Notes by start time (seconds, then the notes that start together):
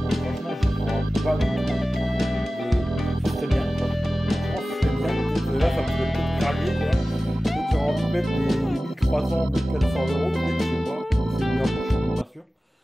Already playing: E1 G#3 B3 D4 G4 E5
0.09 G#3 B3 D4 G4, snare, ride
0.24 G#3 B3 D4 G4
0.37 muted clean electric guitar stroke, ride
0.49 B3 D4 G4
0.60 G#1 G#3 B3 D4 G4, kick, ride
0.76 muted clean electric guitar stroke
0.87 G#3 B3 D4 G4, ride
1.02 muted clean electric guitar stroke
1.14 G#3 B3 D4 G4, snare, ride
1.29 muted clean electric guitar stroke
1.39 B1 G#3 B3 D4 G4 E5, kick, ride
1.55 D5, muted clean electric guitar stroke
1.67 E5, muted clean electric guitar stroke, ride
1.82 D5, muted clean electric guitar stroke
1.93 G#3 B3 D4 G4 E5, muted clean electric guitar stroke, ride
2.19 G#3 B3 D4 G4, snare, ride
2.34 G#3 B3 D4 G4
2.46 ride
2.60 B3 D4 G4
2.71 E1 G#3 B3 D4 G4, kick, ride
2.87 muted clean electric guitar stroke
2.98 G#3 B3 D4 G4, ride
3.13 muted clean electric guitar stroke
3.24 G#3 B3 D4 G4, snare, ride
3.39 muted clean electric guitar stroke
3.50 E1 G#3 B3 D4 G4 D5, kick, ride
3.64 muted clean electric guitar stroke
3.76 muted clean electric guitar stroke, ride
3.91 muted clean electric guitar stroke
4.03 G#3 B3 D4 G4 D5, muted clean electric guitar stroke, ride
4.28 G#3 B3 D4 G4, snare, ride
4.44 G#3 B3 D4 G4
4.56 G#4, muted clean electric guitar stroke, ride
4.70 B3 D4 G4
4.82 A1 B3 C4 E4 G4, kick, ride
4.97 muted clean electric guitar stroke
5.08 C4 E4 G4 A4, ride
5.22 muted clean electric guitar stroke
5.35 B3 C4 E4 G4, snare, ride
5.48 muted clean electric guitar stroke
5.60 F#1 C4 E4 G4 C5 E5, kick, ride
5.75 muted clean electric guitar stroke
5.87 E1 G#3 B3 D4 G4 B4 E5, muted clean electric guitar stroke, ride
6.02 muted clean electric guitar stroke
6.14 G#3 B3 D4 G4 B4 E5, muted clean electric guitar stroke, ride
6.40 G#3 B3 D4 G4 B4 D5, snare, ride
6.55 G#3 B3 D4 G4
6.67 C5, muted clean electric guitar stroke, ride
6.81 B3 D4 G4
6.92 A1 G3 B3 C4 E4, kick, crash
7.19 closed hi-hat
7.44 G3 B3 C4 E4 G5, snare, closed hi-hat
7.60 muted fingered electric bass stroke
7.71 A1 E5, kick, closed hi-hat
7.89 D#5
7.97 D5, closed hi-hat
8.14 C5
8.23 G3 B3 C4 E4, closed hi-hat
8.27 A4
8.49 snare, closed hi-hat
8.75 closed hi-hat
9.00 C2 G3 B3 C4 E4, kick, closed hi-hat
9.29 closed hi-hat
9.53 G3 B3 C4 E4, snare, closed hi-hat
9.81 E2 D5, kick, closed hi-hat
9.96 C5
10.07 A4, closed hi-hat
10.32 G3 B3 C4 E4 C5, closed hi-hat
10.59 A4, snare, closed hi-hat
10.86 closed hi-hat
11.10 A1 G3 B3 C4 E4, kick, closed hi-hat
11.38 G4, closed hi-hat
11.63 G3 B3 C4 E4, snare, closed hi-hat
11.67 A4
11.90 A1, kick, closed hi-hat
12.16 closed hi-hat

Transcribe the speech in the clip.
Franchement, j'y crois pas du tout, mais ce serait bien, tu vois. Franchement, ce serait bien. Peut-être là, ça me ferait peut-être craquer, tu vois. Peut-être j'aurais envie de mettre les, les 1300 ou 1400 euros, peut-être, je sais pas. Je sais, mais encore, je suis même pas sûr.